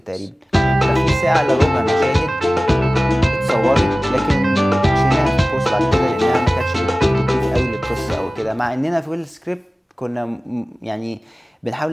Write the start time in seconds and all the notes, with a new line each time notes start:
0.53 C2 G3 B3 E4 G4, kick, closed hi-hat, shekere
0.81 G3 B3 E4 G4 A4, cross-stick, closed hi-hat, low agogo, shekere
0.93 E4 G4 B4, closed hi-hat
1.07 C5, kick, closed hi-hat, shekere
1.22 C2
1.34 E2 B4, cross-stick, closed hi-hat, low agogo, shekere
1.48 B3 E4 G4, closed hi-hat
1.59 F2 F3 C4 F4 A4, kick, cross-stick, closed hi-hat, low agogo, shekere
1.75 shekere
1.86 F3 C4 F4 G4 A4, closed hi-hat, shekere
2.00 C4 F4 A4, cross-stick, closed hi-hat, low agogo
2.14 F2 B4, kick, closed hi-hat, shekere
2.29 C5
2.41 F3 C4 F4 A4, closed hi-hat, shekere
2.57 cross-stick, closed hi-hat, low agogo
2.68 C2 G3 B3 E4 B4, kick, closed hi-hat, shekere
2.82 A4
2.93 G3 B3 E4 B4, cross-stick, closed hi-hat, shekere
2.97 low agogo
3.09 B3 E4, closed hi-hat
3.22 C5, kick, closed hi-hat, shekere
3.37 C2
3.49 C2 C5, cross-stick, closed hi-hat, low agogo, shekere
3.62 B3 E4, closed hi-hat
3.76 G1 G3 B3 D4 B4, kick, cross-stick, closed hi-hat, low agogo, shekere
3.91 shekere
4.02 G3 B3 D4 A4, closed hi-hat, shekere
4.16 B3 D4, cross-stick, closed hi-hat, low agogo
4.30 G2 B4, kick, closed hi-hat, shekere
4.44 C5
4.56 G3 B3 D4 D5, closed hi-hat, shekere
4.72 cross-stick, closed hi-hat, low agogo
4.82 C2 G3 B3 E4 G4, kick, closed hi-hat, shekere
5.10 G3 B3 E4 A4, cross-stick, closed hi-hat, low agogo, shekere
5.24 B3 E4 B4, closed hi-hat
5.39 C5, kick, closed hi-hat, shekere
5.53 C2
5.66 B4, cross-stick, closed hi-hat, low agogo, shekere
5.79 B3 E4, closed hi-hat
5.91 F2 F3 C4 F4 A4, kick, cross-stick, closed hi-hat, low agogo, shekere
6.08 shekere
6.19 F3 C4 F4 G4 A4, closed hi-hat, shekere
6.33 C4 F4 A4, cross-stick, closed hi-hat, low agogo
6.47 F2 B4, kick, closed hi-hat, shekere
6.60 C5
6.74 F3 C4 F4 A4, closed hi-hat, shekere
6.88 cross-stick, closed hi-hat, low agogo
7.01 C2 G3 B3 E4 G4 B4, kick, closed hi-hat, shekere
7.15 A4, shekere
7.27 G3 B3 E4 G4 B4, cross-stick, closed hi-hat, low agogo, shekere
7.42 B3 E4 G4, closed hi-hat
7.55 C5, kick, closed hi-hat, shekere
7.71 C2, shekere
7.82 C2 C5, cross-stick, closed hi-hat, low agogo, shekere
7.96 B3 E4 G4, closed hi-hat
8.07 G1 B3 D4 G4 B4, kick, cross-stick, closed hi-hat, low agogo
8.11 shekere
8.35 B3 D4 G4 A4, closed hi-hat, shekere
8.49 D4 G4, cross-stick, closed hi-hat, low agogo, shekere
8.63 G1 B4, kick, snare, shekere
8.77 C5, high tom, shekere
8.89 B3 D4 G4 D5, mid tom, shekere
9.05 floor tom, low agogo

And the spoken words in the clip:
تقريبا. آه. ففي ساعة الا ربع مشاهد اتصورت لكن شلناها في ال post بعد كده لأنها ما كانتش بت- بتضيف قوي للقصة أو كده مع إننا في السكريبت كنا يعني بنحاول